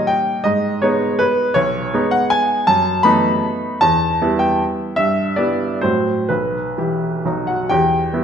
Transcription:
0.00 0.41 G3 soft
0.00 0.41 A#3 soft
0.00 0.41 D#4 soft
0.00 0.10 C#5 medium
0.00 0.11 D#5 medium
0.07 0.45 G5 medium
0.44 0.82 G#2 soft
0.44 0.82 D#5 medium
0.82 1.52 G#3 soft
0.82 1.52 B3 soft
0.82 1.52 D#4 soft
0.82 1.20 C#5 medium
1.19 1.55 B4 medium
1.54 1.92 B1 medium
1.54 2.12 C#5 medium
1.94 2.64 G#3 soft
1.94 2.64 B3 soft
1.94 2.64 D#4 soft
2.11 2.31 F#5 medium
2.30 2.67 G#5 medium
2.67 3.03 F#2 medium
2.67 3.04 A5 medium
3.03 3.77 A3 soft
3.03 3.77 B3 soft
3.03 3.77 D#4 medium
3.03 3.80 B5 medium
3.81 4.20 E2 medium
3.81 4.41 A5 medium
4.21 4.94 G3 soft
4.21 4.94 B3 soft
4.21 4.94 E4 soft
4.39 4.59 G5 medium
4.96 5.36 G2 soft
4.96 5.36 E5 medium
5.36 5.78 G3 soft
5.36 5.79 B3 soft
5.36 5.79 E4 soft
5.36 5.82 D5 medium
5.81 6.28 A2 soft
5.81 6.25 F#3 soft
5.81 6.25 C4 soft
5.81 6.26 F#4 soft
5.81 6.28 C5 medium
6.29 6.77 B1 soft
6.29 7.25 B4 soft
6.78 7.22 E3 soft
6.78 7.22 E4 soft
6.78 7.22 G4 soft
7.25 7.69 B1 soft
7.25 7.67 F#3 soft
7.25 7.67 D#4 soft
7.25 7.47 F#4 soft
7.47 7.69 F#4 soft
7.47 7.70 F#5 medium
7.69 8.11 E2 soft
7.69 8.23 G4 medium
7.69 8.23 G5 medium
8.13 8.23 G3 soft
8.13 8.23 B3 soft
8.13 8.23 E4 soft

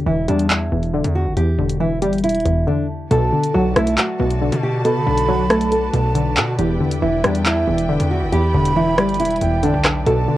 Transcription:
0.00 0.70 E2 loud
0.00 0.92 D3 medium
0.06 0.27 E1 loud
0.06 1.15 E3 medium
0.06 0.25 E4 medium
0.28 0.70 E2 loud
0.28 1.37 G3 medium
0.28 0.47 D4 medium
0.28 closed hi-hat medium
0.39 closed hi-hat medium
0.50 1.11 E4 medium
0.50 clap loud
0.50 closed hi-hat medium
0.72 1.03 E1 loud
0.72 1.36 E2 medium
0.83 closed hi-hat medium
0.93 1.57 D3 medium
1.04 1.28 E2 loud
1.04 closed hi-hat medium
1.15 1.34 F#4 medium
1.26 1.36 F#1 loud
1.37 2.44 E2 loud
1.37 1.78 G4 loud
1.37 closed hi-hat medium
1.59 2.04 E1 loud
1.59 2.66 D3 medium
1.70 closed hi-hat medium
1.80 2.89 E3 medium
1.80 1.99 E4 medium
2.02 2.25 G1 loud
2.02 3.11 G3 medium
2.02 2.21 G4 medium
2.02 closed hi-hat medium
2.13 closed hi-hat medium
2.18 closed hi-hat medium
2.24 2.44 E1 medium
2.24 2.65 E4 medium
2.24 closed hi-hat medium
2.29 closed hi-hat medium
2.35 closed hi-hat medium
2.40 closed hi-hat soft
2.46 2.66 E1 loud
2.46 3.11 E2 medium
2.46 closed hi-hat medium
2.67 3.11 D3 medium
2.67 2.86 D4 medium
3.11 3.32 B1 loud
3.11 4.18 B2 loud
3.11 6.55 F#4 medium
3.11 3.52 A4 loud
3.11 10.37 B4 medium
3.11 10.37 D5 medium
3.11 6.55 A5 medium
3.11 closed hi-hat medium
3.33 4.40 D3 medium
3.43 closed hi-hat loud
3.54 3.75 B1 loud
3.54 4.63 F#3 medium
3.54 3.73 F#4 medium
3.76 3.97 B1 loud
3.76 4.85 A3 medium
3.76 3.95 E4 medium
3.76 cross-stick loud
3.76 closed hi-hat medium
3.87 closed hi-hat medium
3.98 4.59 F#4 medium
3.98 clap loud
3.98 closed hi-hat medium
4.20 4.51 B1 loud
4.20 4.84 B2 medium
4.30 closed hi-hat medium
4.41 5.05 D3 medium
4.52 4.97 B2 loud
4.52 closed hi-hat medium
4.63 4.82 G4 medium
4.85 5.92 B2 medium
4.85 5.26 A4 medium
4.85 5.89 B5 loud
4.85 closed hi-hat medium
4.96 5.06 D3 loud
5.07 5.90 B1 loud
5.07 6.14 D3 medium
5.17 closed hi-hat loud
5.28 6.37 F#3 medium
5.28 5.47 F#4 loud
5.50 6.59 A3 medium
5.50 5.69 A4 medium
5.50 cross-stick loud
5.50 closed hi-hat medium
5.61 closed hi-hat medium
5.72 6.33 A4 medium
5.72 closed hi-hat medium
5.93 6.38 B1 loud
5.93 6.59 B2 medium
5.93 6.55 A5 loud
5.93 closed hi-hat medium
6.15 6.59 D3 medium
6.15 closed hi-hat medium
6.37 6.58 B2 loud
6.37 6.56 F#4 medium
6.37 clap loud
6.37 closed hi-hat medium
6.58 6.79 E1 loud
6.58 7.66 E2 loud
6.58 10.03 E4 medium
6.58 7.00 G4 medium
6.58 10.03 G5 medium
6.58 closed hi-hat medium
6.80 7.88 D3 medium
6.91 closed hi-hat loud
7.02 7.23 E1 loud
7.02 8.11 E3 medium
7.02 7.21 E4 medium
7.24 7.66 E2 loud
7.24 8.32 G3 medium
7.24 7.42 D4 medium
7.24 cross-stick loud
7.24 closed hi-hat medium
7.35 closed hi-hat medium
7.46 8.07 E4 medium
7.46 clap loud
7.46 closed hi-hat medium
7.67 7.99 E1 loud
7.67 8.31 E2 medium
7.78 closed hi-hat medium
7.89 8.53 D3 medium
8.00 8.23 E2 loud
8.00 closed hi-hat medium
8.11 8.29 F#4 medium
8.22 8.32 F#1 loud
8.32 9.40 E2 loud
8.32 8.73 G4 loud
8.32 9.37 B5 loud
8.32 closed hi-hat medium
8.54 8.99 E1 loud
8.54 9.62 D3 medium
8.65 closed hi-hat medium
8.76 9.85 E3 medium
8.76 8.95 E4 medium
8.97 9.21 G1 loud
8.97 10.06 G3 medium
8.97 9.16 G4 medium
8.97 cross-stick loud
8.97 closed hi-hat medium
9.09 closed hi-hat medium
9.14 closed hi-hat medium
9.19 9.40 E1 loud
9.19 9.60 E4 medium
9.19 closed hi-hat medium
9.25 closed hi-hat medium
9.30 closed hi-hat medium
9.36 closed hi-hat soft
9.41 9.64 E1 loud
9.41 10.06 E2 medium
9.41 10.02 G5 loud
9.41 closed hi-hat medium
9.63 9.73 G1 loud
9.63 10.06 D3 medium
9.63 9.82 D4 medium
9.63 closed hi-hat medium
9.74 10.05 B1 loud
9.85 cross-stick loud
9.85 clap loud
9.85 closed hi-hat medium
10.06 10.27 B1 loud
10.06 10.37 B2 loud
10.06 10.37 F#4 medium
10.06 10.37 A4 loud
10.06 10.37 A5 medium
10.06 closed hi-hat medium
10.28 10.37 D3 medium

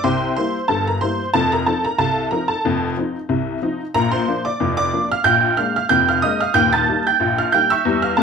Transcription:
0.04 0.32 C2 medium
0.04 0.32 C3 medium
0.04 0.35 C5 medium
0.04 0.35 G5 medium
0.04 0.30 C6 loud
0.36 0.55 G3 soft
0.36 0.55 A#3 medium
0.36 0.56 E4 medium
0.36 0.68 C5 medium
0.36 0.68 C6 loud
0.68 0.97 G1 medium
0.68 0.97 G2 medium
0.68 0.86 A4 medium
0.68 0.86 A5 medium
0.87 1.01 A#4 medium
0.87 1.02 A#5 medium
1.01 1.19 G3 medium
1.01 1.20 A#3 soft
1.01 1.20 E4 medium
1.01 1.32 C5 medium
1.01 1.27 C6 loud
1.34 1.62 F1 medium
1.34 1.62 F2 loud
1.34 1.51 A4 medium
1.34 1.52 A5 loud
1.52 1.67 A#4 medium
1.52 1.67 A#5 medium
1.66 1.84 F3 medium
1.66 1.85 C4 medium
1.66 1.85 D#4 medium
1.66 1.83 A4 medium
1.66 1.84 A5 medium
1.85 1.99 A#4 medium
1.85 1.99 A#5 medium
1.98 2.26 C2 medium
1.98 2.27 C3 medium
1.98 2.30 A4 medium
1.98 2.30 F5 medium
1.98 2.25 A5 loud
2.31 2.50 F3 medium
2.31 2.50 C4 medium
2.31 2.50 D#4 medium
2.31 2.49 A#4 medium
2.31 2.49 A#5 medium
2.48 2.93 A4 medium
2.48 2.87 A5 medium
2.65 2.92 F1 medium
2.65 2.93 F2 loud
2.97 3.15 F3 soft
2.97 3.16 C4 medium
2.97 3.16 D#4 medium
3.29 3.57 C2 medium
3.29 3.57 C3 medium
3.62 3.80 F3 medium
3.62 3.80 C4 medium
3.62 3.81 D#4 medium
3.94 4.22 A#1 medium
3.94 4.22 A#2 medium
3.94 4.11 A#4 medium
3.94 4.12 A#5 loud
4.12 4.43 C5 medium
4.12 4.43 C6 loud
4.28 4.46 F3 medium
4.28 4.46 A#3 medium
4.28 4.46 D4 medium
4.45 4.75 D5 medium
4.45 4.71 D6 medium
4.60 4.88 F1 medium
4.60 4.87 F2 medium
4.77 5.08 D5 medium
4.77 5.08 D6 loud
4.93 5.11 F3 medium
4.93 5.11 A#3 medium
4.93 5.11 D4 medium
5.12 5.25 F5 medium
5.12 5.25 F6 loud
5.24 5.52 A#1 medium
5.24 5.53 A#2 loud
5.24 5.56 G5 medium
5.24 5.55 G6 loud
5.57 5.75 G#3 medium
5.57 5.76 A#3 medium
5.57 5.76 D4 medium
5.57 5.74 F5 medium
5.57 5.75 F6 loud
5.76 5.90 F5 medium
5.76 5.90 F6 loud
5.89 6.18 F1 medium
5.89 6.18 F2 medium
5.89 6.07 G5 medium
5.89 6.07 G6 loud
6.09 6.23 F5 medium
6.09 6.23 F6 loud
6.22 6.41 G#3 medium
6.22 6.41 A#3 medium
6.22 6.41 D4 medium
6.22 6.39 D#5 medium
6.22 6.40 D#6 loud
6.41 6.55 F5 medium
6.41 6.55 F6 loud
6.54 6.82 D#1 medium
6.54 6.82 D#2 loud
6.54 6.71 G5 loud
6.54 6.72 G6 loud
6.73 7.03 A5 medium
6.73 6.99 A6 loud
6.89 7.06 G3 medium
6.89 7.07 A#3 medium
6.89 7.07 D#4 medium
7.07 7.36 G5 medium
7.07 7.37 G6 loud
7.20 7.48 A#1 medium
7.20 7.48 A#2 medium
7.38 7.53 F5 medium
7.38 7.53 F6 loud
7.52 7.71 G3 medium
7.52 7.71 A#3 medium
7.52 7.72 D#4 medium
7.52 7.70 G5 medium
7.52 7.70 G6 loud
7.70 8.01 E5 medium
7.70 8.01 C#6 medium
7.70 8.01 E6 loud
7.85 8.11 E2 loud
7.85 8.12 G3 medium
8.02 8.17 F5 medium
8.02 8.18 F6 loud
8.17 8.22 F2 medium
8.17 8.22 A3 medium
8.17 8.22 A4 medium
8.17 8.22 A5 loud

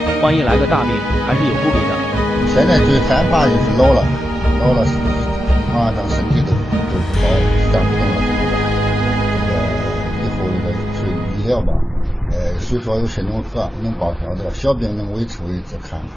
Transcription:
0.00 0.31 D#3 medium
0.00 0.31 G3 medium
0.00 0.44 A#3 loud
0.00 0.47 A#3 medium
0.00 0.43 D#4 medium
0.00 0.44 D#4 loud
0.00 0.47 G4 medium
0.00 0.17 D#5 loud
0.00 0.43 D#5 medium
0.00 0.44 D#5 loud
0.00 0.47 G5 medium
0.06 0.14 D#2 loud
0.06 0.25 A#4 medium
0.06 0.26 D#5 medium
0.27 0.35 D#2 medium
0.27 0.35 A#4 medium
0.27 0.36 D#5 medium
0.27 taiko mid medium
0.46 0.56 G#1 medium
0.46 3.77 D#3 medium
0.46 1.29 G#3 medium
0.46 3.81 G#3 medium
0.46 3.77 G#3 medium
0.46 1.31 B3 loud
0.46 3.76 D#4 medium
0.46 3.80 G#4 medium
0.46 0.68 G#4 loud
0.46 1.29 B4 medium
0.46 1.27 B4 loud
0.46 3.76 D#5 medium
0.46 3.77 D#5 medium
0.46 0.68 D#5 medium
0.46 4.60 G#5 medium
0.46 taiko loud
0.68 0.76 G#1 medium
0.68 0.79 G#4 medium
0.68 0.79 D#5 medium
0.68 taiko mid medium
0.89 0.97 G#1 medium
0.89 1.00 G#4 medium
0.89 1.00 B4 medium
1.10 1.18 G#1 medium
1.10 1.30 G#4 medium
1.10 1.30 D#5 medium
1.10 taiko medium
1.30 1.39 G#1 medium
1.30 2.12 A#3 medium
1.30 2.14 C#4 loud
1.30 1.41 G#4 medium
1.30 2.15 C#5 loud
1.30 2.15 C#5 medium
1.30 1.40 D#5 medium
1.30 taiko mid medium
1.52 1.60 G#1 medium
1.52 1.61 G#4 medium
1.52 1.61 B4 medium
1.52 taiko mid soft
1.72 1.80 G#1 medium
1.72 1.92 G#4 medium
1.72 1.92 D#5 medium
1.72 taiko medium
1.93 2.01 G#1 medium
1.93 2.01 G#4 medium
1.93 2.01 D#5 medium
2.13 2.22 G#1 medium
2.13 3.80 G#3 medium
2.13 3.80 B3 loud
2.13 2.34 G#4 medium
2.13 3.79 B4 medium
2.13 3.77 B4 medium
2.13 2.34 D#5 medium
2.13 taiko medium
2.35 2.44 G#1 medium
2.35 2.44 G#4 medium
2.35 2.43 D#5 medium
2.35 taiko mid soft
2.76 2.85 G#1 medium
2.76 2.95 G#4 medium
2.76 2.95 D#5 medium
2.76 taiko medium
2.97 3.06 G#1 medium
2.97 3.05 G#4 medium
2.97 3.05 D#5 medium
3.18 3.26 G#1 medium
3.18 3.26 G#4 medium
3.18 3.26 B4 medium
3.40 3.48 G#1 medium
3.40 3.59 G#4 medium
3.40 3.59 D#5 medium
3.60 3.68 G#1 medium
3.60 3.68 G#4 medium
3.60 3.68 D#5 medium
3.60 taiko mid soft
3.79 3.88 D#2 medium
3.79 6.78 D#3 medium
3.79 6.26 G3 medium
3.79 7.13 G3 medium
3.79 6.78 G3 medium
3.79 6.26 A#3 medium
3.79 7.10 D#4 medium
3.79 7.13 A#4 medium
3.79 6.26 A#4 medium
3.79 4.00 A#4 medium
3.79 7.09 D#5 medium
3.79 6.90 D#5 medium
3.79 4.01 D#5 medium
3.79 taiko loud
3.79 reverse cymbal medium
4.01 4.10 D#2 medium
4.01 4.09 A#4 soft
4.01 4.10 D#5 soft
4.01 taiko mid medium
4.21 4.29 D#2 medium
4.21 4.31 A#4 soft
4.42 4.50 D#2 medium
4.42 4.63 A#4 medium
4.42 4.63 D#5 medium
4.42 taiko medium
4.63 4.71 D#2 medium
4.63 4.72 A#4 soft
4.63 4.72 D#5 soft
4.63 6.94 G5 medium
4.63 taiko mid medium
4.84 4.92 D#2 medium
4.84 4.94 A#4 medium
4.84 taiko mid medium
5.04 5.12 D#2 medium
5.04 5.25 A#4 medium
5.04 5.25 D#5 medium
5.04 taiko medium
5.26 5.34 D#2 medium
5.26 5.35 A#4 medium
5.26 5.36 D#5 medium
5.47 5.55 D#2 medium
5.47 5.67 A#4 medium
5.47 5.67 D#5 medium
5.47 taiko medium
5.68 5.76 D#2 soft
5.68 5.76 A#4 medium
5.68 5.77 D#5 medium
5.68 taiko mid medium
6.08 6.16 D#2 medium
6.08 6.29 A#4 medium
6.08 6.29 D#5 medium
6.08 taiko medium
6.30 6.38 D#2 medium
6.30 6.38 A#4 medium
6.30 6.38 D#5 soft
6.30 taiko mid medium
6.51 6.59 D#2 medium
6.51 6.59 A#4 medium
6.51 taiko low-mid medium
6.71 6.79 D#2 medium
6.71 6.91 A#4 medium
6.71 6.91 D#5 medium
6.71 taiko high medium
6.92 7.00 D#2 medium
6.92 7.01 A#4 medium
6.92 7.01 D#5 medium
6.92 taiko low loud
7.13 11.23 G#1 medium
7.13 11.22 D#3 medium
7.13 11.22 G#3 medium
7.13 11.23 G#3 medium
7.13 11.22 B3 medium
7.13 11.23 B3 medium
7.13 11.22 D#4 medium
7.13 11.22 G#4 medium
7.13 11.23 G#4 medium
7.13 11.23 B4 medium
7.13 11.23 D#5 medium
7.13 11.23 G#5 medium
7.13 concert bass drum medium
7.13 crash medium
7.13 sub drop medium

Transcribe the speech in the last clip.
万一来个大病，还是有顾虑的。现在最害怕就是老了，老了一马上身体都都不好，干不动了怎么办？这个以后这个是医疗吧，呃，虽说有新农合能报销的，小病能维持维持，看